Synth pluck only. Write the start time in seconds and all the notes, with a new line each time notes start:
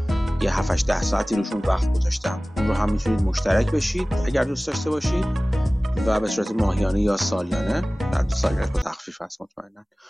0.09 E3 G#3 B3 D#5
0.58 E3 G#3 B3 D#4
1.02 E3 G#3 B3 D#4
1.32 E3 G#3 B3 D#4
1.81 E3 G#3 B3 D#4
2.25 E3 G#3 B3 D#4
2.56 E3 G#3 B3 D#4
3.06 E3 G#3 B3 D#4
3.49 E3 G#3 B3 D#4
4.11 E3 G#3 B3 D#4
4.73 E3 G#3 B3 D#4
5.04 F#3 A3 B3 D#4
5.53 F#3 A3 B3 D#4
5.97 F#3 A3 B3 D#4
6.28 F#3 A3 B3 D#4
6.77 F#3 A3 B3 D#4
7.21 F#3 A3 B3 D#4
7.51 G#3 A3 B3 C#4
8.00 G#3 A3 B3 C#4
8.44 G#3 A3 B3 C#4